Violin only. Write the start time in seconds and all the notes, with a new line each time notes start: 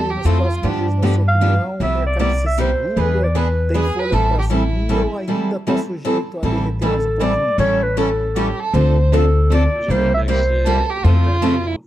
Already playing: A4
0.10 G4
0.25 F4
0.64 D4
3.76 G#4
3.99 B4
4.14 A4
4.39 G4
4.52 E4
8.36 G4
8.59 A4
8.73 C5
10.66 A4
10.90 G4
11.05 F4
11.67 E4